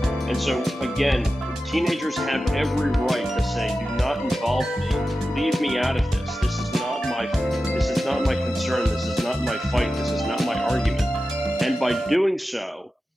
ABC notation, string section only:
X:1
M:4/4
L:1/8
Q:"Swing 16ths" 1/4=99
K:Ddor
V:1 name="String section"
[dd']4- [dd'] [cc']3 | [Bb]8- | [Bb]4 [dd']4 | [ee']8- |
[ee']4 [ff']4 |]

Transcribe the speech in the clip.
And so, again, teenagers have every right to say, "Do not involve me. Leave me out of this. This is not my this is not my concern. This is not my fight. This is not my argument." And by doing so,